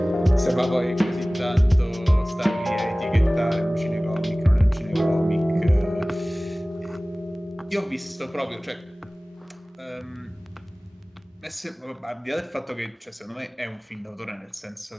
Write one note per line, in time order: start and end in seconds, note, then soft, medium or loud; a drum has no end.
0.00 0.23 F3 medium
0.00 0.28 D4 medium
0.00 0.28 D#4 medium
0.00 0.26 F4 medium
0.00 0.27 G4 medium
0.00 0.14 G#4 medium
0.00 0.27 A#4 medium
0.00 0.27 C5 medium
0.00 0.28 D5 loud
0.00 0.12 D#5 medium
0.14 0.28 G#4 soft
0.14 0.47 F5 medium
0.23 1.29 F3 medium
0.23 1.30 F4 medium
0.23 1.31 G4 medium
0.23 kick loud
0.23 shaker medium
0.29 1.32 G#4 medium
0.29 0.36 D5 medium
0.37 1.36 D#5 medium
0.50 shaker medium
0.63 closed hi-hat medium
0.63 shaker soft
0.98 snare loud
0.98 shaker medium
1.21 shaker soft
1.35 closed hi-hat medium
1.35 shaker soft
1.57 kick loud
1.57 shaker soft
1.70 kick medium
1.70 shaker medium
1.93 shaker soft
2.06 2.42 D#5 medium
2.06 2.41 C6 medium
2.06 kick medium
2.06 closed hi-hat medium
2.06 shaker medium
2.28 shaker soft
2.42 2.65 D5 medium
2.42 2.65 A#5 medium
2.42 snare loud
2.42 shaker medium
2.65 2.79 C5 medium
2.65 2.79 G#5 medium
2.65 shaker soft
2.78 3.01 A#4 medium
2.78 3.01 G5 medium
2.78 closed hi-hat medium
2.78 shaker soft
3.03 3.37 G4 soft
3.03 3.36 D#5 medium
3.13 4.18 E3 medium
3.13 4.19 E4 medium
3.13 4.20 F#4 medium
3.13 kick loud
3.18 4.21 G#4 medium
3.18 3.26 C#5 medium
3.27 4.25 D5 medium
3.52 closed hi-hat medium
4.24 closed hi-hat medium
4.46 kick medium
4.61 kick medium
4.93 5.67 E3 medium
4.93 5.68 E4 medium
4.93 5.68 F#4 medium
4.93 closed hi-hat medium
4.98 5.69 G#4 medium
4.98 5.70 E5 medium
5.55 9.95 F3 medium
5.62 10.02 F4 medium
5.68 10.09 G4 medium
5.68 kick medium
5.76 10.16 G#4 medium
5.84 10.24 D#5 medium